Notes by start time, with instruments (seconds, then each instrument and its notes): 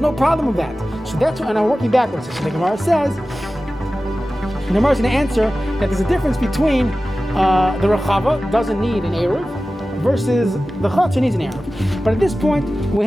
Already playing: analog synth bass A1, ambient pad A3 E4 G4 A4 D5, synth texture B4 B5
0.05 synth arpeggio sound A2
0.17 synth arpeggio sound C3
0.30 synth arpeggio sound C3
0.42 synth arpeggio sound A3
0.55 synth arpeggio sound E3
0.67 synth arpeggio sound E4
0.80 synth arpeggio sound A2
0.92 synth arpeggio sound A3
1.05 synth arpeggio sound A2
1.17 synth arpeggio sound C3
1.30 synth arpeggio sound C3
1.42 synth arpeggio sound A3
1.55 synth arpeggio sound E3
1.67 synth arpeggio sound E4
1.80 synth arpeggio sound A2
1.92 synth arpeggio sound A3
2.05 analog synth bass G1, synth arpeggio sound G2, ambient pad D4
2.17 synth arpeggio sound B2, ambient pad G4
2.27 synth arpeggio sound B2, ambient pad B4
2.42 synth arpeggio sound G3
2.55 synth arpeggio sound D3
2.67 synth arpeggio sound D4
2.80 synth arpeggio sound G2
2.92 synth arpeggio sound G3
3.05 synth arpeggio sound G2
3.18 synth arpeggio sound B2
3.30 synth arpeggio sound B2
3.43 synth arpeggio sound G3
3.55 synth arpeggio sound D3
3.68 synth arpeggio sound D4
3.80 synth arpeggio sound G2
3.93 synth arpeggio sound G3
4.05 synth arpeggio sound G2
4.18 synth arpeggio sound B2
4.30 synth arpeggio sound B2
4.43 synth arpeggio sound G3
4.55 synth arpeggio sound D3
4.68 synth arpeggio sound D4
4.80 synth arpeggio sound G2
4.93 synth arpeggio sound G3
5.05 synth arpeggio sound G2
5.18 synth arpeggio sound B2
5.30 synth arpeggio sound B2
5.43 synth arpeggio sound G3
5.55 synth arpeggio sound D3
5.68 synth arpeggio sound D4
5.80 synth arpeggio sound G2
5.93 synth arpeggio sound G3
6.05 synth arpeggio sound G2
6.18 synth arpeggio sound B2
6.30 synth arpeggio sound B2
6.43 synth arpeggio sound G3
6.55 synth arpeggio sound D3
6.68 synth arpeggio sound D4
6.80 synth arpeggio sound G2
6.93 synth arpeggio sound G3
7.05 synth arpeggio sound G2
7.17 synth arpeggio sound B2
7.30 synth arpeggio sound B2
7.42 synth arpeggio sound G3
7.55 synth arpeggio sound D3
7.67 synth arpeggio sound D4
7.80 synth arpeggio sound G2
7.92 synth arpeggio sound G3
8.05 synth arpeggio sound G2
8.17 synth arpeggio sound B2
8.30 synth arpeggio sound B2
8.42 synth arpeggio sound G3
8.55 synth arpeggio sound D3
8.67 synth arpeggio sound D4
8.80 synth arpeggio sound G2
8.93 synth arpeggio sound G3
9.05 synth arpeggio sound G2
9.18 synth arpeggio sound B2
9.30 synth arpeggio sound D3
9.43 synth arpeggio sound D3
9.55 synth arpeggio sound G2
9.68 synth arpeggio sound G2
9.80 synth arpeggio sound G2
9.93 synth arpeggio sound G2
10.05 analog synth bass G1, synth arpeggio sound G2, ambient pad G3, synth texture A4 A5
10.18 synth arpeggio sound A#2
10.30 synth arpeggio sound A#2
10.43 synth arpeggio sound G3
10.50 ambient pad F4
10.55 synth arpeggio sound D3, ambient pad A4
10.68 synth arpeggio sound D4
10.80 synth arpeggio sound G2
10.93 synth arpeggio sound G3
10.98 ambient pad A#3
11.05 synth arpeggio sound G2
11.17 synth arpeggio sound A#2
11.30 synth arpeggio sound A#2
11.42 synth arpeggio sound G3
11.55 synth arpeggio sound D3
11.67 synth arpeggio sound D4
11.80 synth arpeggio sound G2
11.92 synth arpeggio sound G3
12.05 synth arpeggio sound G2
12.17 synth arpeggio sound A#2
12.30 synth arpeggio sound A#2
12.42 synth arpeggio sound G3
12.55 synth arpeggio sound D3
12.67 synth arpeggio sound D4
12.80 synth arpeggio sound G2
12.92 synth arpeggio sound G3